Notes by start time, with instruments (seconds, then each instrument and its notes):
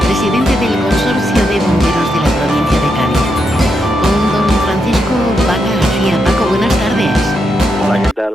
Already playing: lead electric guitar D5
0.01 picked electric bass G1, overdriven electric guitar G2 D3 G3, kick, snare, open hi-hat
0.24 picked electric bass G1
0.41 lead electric guitar E5
0.46 picked electric bass G1, overdriven electric guitar G2 D3 G3, kick, snare, clap, open hi-hat
0.64 lead electric guitar F#5
0.69 overdriven electric guitar G2 D3 G3, picked electric bass G2
0.88 picked electric bass G1, overdriven electric guitar G2 D3, lead electric guitar G5, kick, snare, open hi-hat
0.93 overdriven electric guitar G3
1.14 picked electric bass G1
1.35 picked electric bass C2, overdriven electric guitar G2 D3 G3, kick, snare, clap, open hi-hat
1.59 overdriven electric guitar G2 D3 G3, picked electric bass G2, snare
1.69 floor tom
1.80 picked electric bass D1, overdriven electric guitar D2 A2 D3, lead electric guitar D5, kick, snare, crash
2.06 picked electric bass D2
2.25 picked electric bass D1, overdriven electric guitar D2 A2 D3, lead electric guitar E5, kick, snare, clap, open hi-hat
2.47 picked electric bass D1, overdriven electric guitar D2 A2 D3, lead electric guitar D5, clap
2.70 picked electric bass D1, overdriven electric guitar D2 A2 D3, kick, snare, open hi-hat
2.94 picked electric bass D1
3.14 picked electric bass D1, overdriven electric guitar D2 A2 D3, kick, snare, clap, open hi-hat
3.38 overdriven electric guitar D2 A2 D3, lead electric guitar F#5
3.52 lead electric guitar D5
3.59 picked electric bass D1, overdriven electric guitar D2 A2 D3, lead electric guitar E5, kick, snare, open hi-hat
3.83 picked electric bass D1, lead electric guitar D5
4.04 picked electric bass D1, overdriven electric guitar D2 A2 D3, lead electric guitar D5, kick, snare, clap, open hi-hat
4.28 overdriven electric guitar D2 A2 D3, picked electric bass D2, clap
4.49 picked electric bass D1, overdriven electric guitar D2 A2 D3, kick, snare, open hi-hat
4.72 picked electric bass D1
4.93 picked electric bass G1, overdriven electric guitar D2 A2 D3, kick, snare, clap, open hi-hat
5.15 picked electric bass C2, overdriven electric guitar C3 G3 C4
5.38 picked electric bass C2, overdriven electric guitar C3 G3 C4, lead electric guitar E5, kick, snare, open hi-hat
5.59 picked electric bass C2
5.82 picked electric bass C2, overdriven electric guitar C3 G3 C4, lead electric guitar F#5, kick, snare, clap, open hi-hat
6.04 picked electric bass C2, overdriven electric guitar C3 G3 C4, lead electric guitar E5, clap
6.26 picked electric bass C2, overdriven electric guitar C3 G3 C4, lead electric guitar D5, kick, snare, open hi-hat
6.46 picked electric bass C2, lead electric guitar C5
6.70 picked electric bass F#1, overdriven electric guitar C3 G3 C4, lead electric guitar E5, kick, snare, clap, open hi-hat
6.93 picked electric bass G1, overdriven electric guitar G2 D3 G3, lead electric guitar G5
7.15 picked electric bass G1, overdriven electric guitar G2 D3 G3, kick, snare, open hi-hat
7.37 picked electric bass G1, lead electric guitar E5
7.59 picked electric bass G1, overdriven electric guitar G2 D3 G3, kick, snare, clap, open hi-hat
7.82 overdriven electric guitar G2 D3 G3, picked electric bass G2, clap
8.04 picked electric bass D1, overdriven electric guitar D2 A2 D3, lead electric guitar F#5, kick, snare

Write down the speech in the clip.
presidente del Consorcio de Bomberos de la provincia de Cádiz, con don Francisco Vaca García. Paco, buenas tardes. Hola, ¿qué tal?